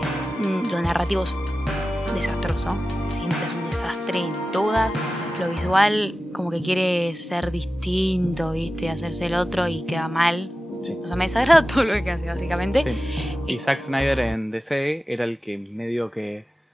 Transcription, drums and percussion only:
0.03 snare, closed hi-hat
0.24 closed hi-hat
0.44 closed hi-hat
0.65 closed hi-hat
0.84 kick, closed hi-hat
1.06 closed hi-hat
1.26 closed hi-hat
1.47 closed hi-hat
1.67 snare, closed hi-hat
2.08 closed hi-hat
2.29 closed hi-hat
2.49 kick, closed hi-hat
2.70 closed hi-hat
2.90 closed hi-hat
3.11 closed hi-hat
3.31 snare, closed hi-hat
3.52 closed hi-hat
3.72 kick, closed hi-hat
3.93 closed hi-hat
4.13 closed hi-hat
4.34 closed hi-hat
4.54 closed hi-hat
4.75 closed hi-hat
4.95 snare, closed hi-hat
5.16 closed hi-hat
5.36 closed hi-hat
5.57 closed hi-hat
5.77 closed hi-hat, crash
6.18 closed hi-hat
6.40 closed hi-hat
6.59 snare, closed hi-hat
6.80 closed hi-hat
7.01 closed hi-hat
7.22 closed hi-hat
7.42 closed hi-hat
7.63 closed hi-hat
7.83 closed hi-hat
8.04 closed hi-hat
8.24 snare, closed hi-hat
8.45 closed hi-hat
8.65 closed hi-hat
8.86 closed hi-hat
9.06 closed hi-hat
9.28 closed hi-hat
9.48 closed hi-hat
9.69 closed hi-hat
9.89 snare, closed hi-hat
10.10 closed hi-hat
10.29 closed hi-hat
10.51 closed hi-hat
10.71 closed hi-hat
10.92 closed hi-hat
11.12 closed hi-hat
11.33 closed hi-hat
11.53 snare, closed hi-hat
11.74 closed hi-hat
11.94 closed hi-hat
12.15 closed hi-hat
12.35 closed hi-hat
12.56 closed hi-hat
12.76 closed hi-hat
12.97 closed hi-hat
13.17 snare, closed hi-hat
13.39 closed hi-hat
13.58 closed hi-hat
13.80 closed hi-hat
14.00 closed hi-hat
14.21 closed hi-hat

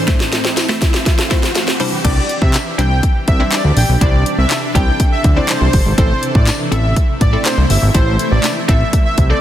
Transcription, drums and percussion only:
0.08 kick, snare, closed hi-hat
0.20 snare
0.32 snare, closed hi-hat
0.45 snare
0.57 snare, closed hi-hat, tambourine
0.69 snare
0.82 kick, snare, closed hi-hat
0.94 snare
1.06 kick, snare, closed hi-hat
1.19 snare
1.31 kick, snare, closed hi-hat
1.43 snare
1.55 snare, closed hi-hat, tambourine
1.68 snare
1.80 open hi-hat
2.05 kick, closed hi-hat, crash
2.29 closed hi-hat
2.42 kick
2.54 snare, clap, closed hi-hat, tambourine
2.79 closed hi-hat
3.03 kick, closed hi-hat
3.28 kick, closed hi-hat
3.52 snare, clap, closed hi-hat, tambourine
3.77 open hi-hat
4.01 kick, closed hi-hat
4.26 closed hi-hat
4.51 snare, clap, closed hi-hat, tambourine
4.75 kick, closed hi-hat
5.00 kick, closed hi-hat
5.24 kick, closed hi-hat
5.49 snare, clap, closed hi-hat, tambourine
5.73 kick, open hi-hat
5.98 kick, closed hi-hat
6.23 closed hi-hat
6.35 kick
6.47 snare, clap, closed hi-hat, tambourine
6.72 closed hi-hat
6.96 kick, closed hi-hat
7.21 kick, closed hi-hat
7.45 snare, clap, closed hi-hat, tambourine
7.70 open hi-hat
7.95 kick, closed hi-hat
8.19 closed hi-hat
8.44 snare, clap, closed hi-hat, tambourine
8.69 kick, closed hi-hat
8.93 kick, closed hi-hat
9.18 kick, closed hi-hat

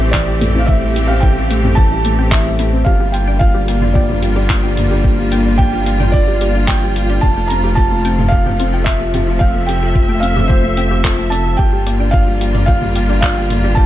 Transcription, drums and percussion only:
0.14 kick, clap
0.41 closed hi-hat, mid tom
0.69 kick
0.96 closed hi-hat
1.23 kick
1.51 closed hi-hat
1.64 mid tom
1.77 kick
2.05 closed hi-hat
2.32 kick, clap
2.59 closed hi-hat
2.86 kick
3.14 closed hi-hat
3.41 kick
3.68 closed hi-hat
3.82 mid tom
3.95 kick
4.09 mid tom
4.22 closed hi-hat
4.50 kick, clap
4.77 closed hi-hat, mid tom
5.04 kick
5.32 closed hi-hat
5.59 kick
5.86 closed hi-hat
6.00 mid tom
6.14 kick
6.41 closed hi-hat
6.68 kick, clap
6.96 closed hi-hat
7.23 kick
7.50 closed hi-hat
7.78 kick
8.05 closed hi-hat
8.19 mid tom
8.32 kick
8.46 mid tom
8.60 closed hi-hat
8.87 kick, clap
9.14 closed hi-hat, mid tom
9.41 kick
9.69 closed hi-hat
9.96 kick
10.23 closed hi-hat
10.37 mid tom
10.50 kick
10.77 closed hi-hat
11.05 kick, clap
11.32 closed hi-hat
11.59 kick
11.87 closed hi-hat
12.14 kick
12.41 closed hi-hat
12.55 mid tom
12.68 kick
12.82 mid tom
12.96 closed hi-hat
13.23 kick, clap
13.50 closed hi-hat, mid tom
13.77 kick

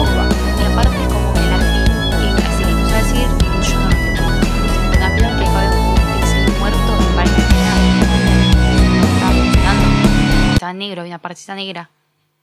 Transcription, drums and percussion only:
0.06 open hi-hat
0.31 snare, open hi-hat
0.57 open hi-hat
0.83 kick, open hi-hat
1.09 open hi-hat
1.35 open hi-hat
1.61 open hi-hat
1.86 kick, open hi-hat
2.12 open hi-hat
2.38 snare, open hi-hat
2.64 open hi-hat
2.89 open hi-hat
3.15 open hi-hat
3.40 kick, open hi-hat
3.67 open hi-hat
3.92 kick, open hi-hat
4.17 open hi-hat
4.42 snare, open hi-hat
4.68 open hi-hat
4.94 kick, open hi-hat
5.20 kick, open hi-hat
5.46 open hi-hat
5.72 open hi-hat
5.97 kick, open hi-hat
6.22 open hi-hat
6.47 snare, open hi-hat
6.74 open hi-hat
6.99 snare
7.25 snare
7.38 snare
7.50 kick, crash
7.77 crash
8.02 snare, crash
8.27 crash
8.53 kick, crash
8.78 kick, crash
9.03 snare, crash
9.28 crash
9.53 kick, crash
9.80 crash
10.04 snare, crash
10.31 crash

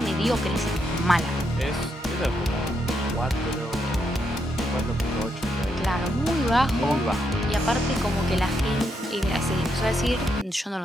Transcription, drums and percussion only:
0.04 snare
0.25 snare
0.35 snare
0.56 snare
0.66 snare
0.76 kick, ride, crash
0.97 ride
1.10 snare
1.19 snare, ride
1.40 ride
1.61 kick, ride
1.83 ride
2.04 snare, ride
2.25 kick, ride
2.46 kick, ride
2.67 ride
2.88 snare, ride
3.10 ride
3.31 kick, ride
3.53 ride
3.73 snare, ride
3.94 kick, ride
4.16 kick, ride
4.37 ride
4.58 snare, ride
4.79 ride
5.00 kick, ride
5.21 ride
5.42 snare, ride
5.63 kick, ride
5.84 kick, ride
6.06 ride
6.26 snare, ride
6.48 ride
6.69 kick, ride
6.91 ride
7.12 snare
7.32 mid tom
7.43 floor tom
7.54 kick, crash
7.96 snare, open hi-hat
8.38 kick, open hi-hat
8.50 snare
8.59 kick
8.80 snare, open hi-hat
9.03 snare
9.23 kick, open hi-hat
9.65 snare, open hi-hat
10.07 kick, open hi-hat
10.27 kick

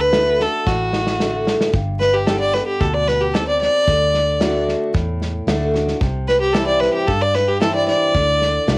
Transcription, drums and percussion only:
0.13 snare, hi-hat pedal
0.40 snare
0.67 kick, snare
0.93 snare
1.07 snare
1.20 snare, hi-hat pedal
1.47 snare
1.61 snare
1.74 kick, snare
2.01 snare
2.27 snare, hi-hat pedal
2.54 snare
2.81 kick, snare
3.08 snare
3.35 snare, hi-hat pedal
3.62 snare
3.87 kick, snare
4.14 snare
4.41 snare, hi-hat pedal
4.69 snare
4.95 kick, snare
5.22 snare
5.48 snare, hi-hat pedal
5.75 snare
5.88 snare
6.01 kick, snare
6.29 snare
6.55 snare, hi-hat pedal
6.82 snare
7.08 kick, snare
7.35 snare
7.62 snare, hi-hat pedal
7.88 snare
8.15 kick, snare
8.42 snare
8.68 snare, hi-hat pedal

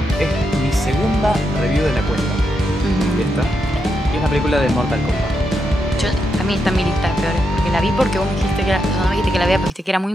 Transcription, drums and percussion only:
0.10 kick, crash
0.21 kick
0.31 kick, crash
0.41 kick
0.52 snare, crash
0.73 kick, crash
0.93 kick, crash
1.04 kick
1.14 kick, crash
1.24 kick
1.34 snare, crash
1.55 crash
1.75 kick, crash
1.86 kick
1.97 kick, crash
2.07 kick
2.17 snare, crash
2.39 kick, crash
2.59 kick, crash
2.70 kick
2.80 kick, crash
2.90 kick
3.00 snare, crash
3.22 crash
3.43 kick, crash
3.53 kick
3.63 kick, crash
3.74 kick
3.84 snare, crash
4.05 kick, crash
4.26 kick, crash
4.36 kick
4.47 kick, crash
4.58 kick
4.68 snare, crash
4.90 crash
5.09 kick, crash
5.20 kick
5.30 kick, crash
5.40 kick
5.51 snare, crash
5.71 kick, crash
5.92 kick, crash
6.03 kick
6.13 kick, crash
6.23 kick
6.33 snare, crash
6.55 snare
6.66 snare
6.75 kick, crash
6.86 kick
6.96 kick, crash
7.07 kick
7.17 snare, crash
7.38 kick, crash
7.58 kick, crash
7.69 kick
7.79 kick, crash
7.89 kick
8.00 snare, crash
8.21 crash
8.41 kick, crash
8.52 kick
8.62 kick, crash
8.72 kick
8.83 snare, crash
9.04 kick, crash
9.24 kick, crash
9.35 kick
9.45 kick, crash
9.55 kick
9.66 snare, crash

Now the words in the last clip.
es mi segunda review de la cuenta. Y esta. Y es la película de Mortal Kombat. Yo, también está en mi lista de peores, porque la vi porque vos me dijiste que era, o sea, no me dijiste que la vea, porque dijiste que era muy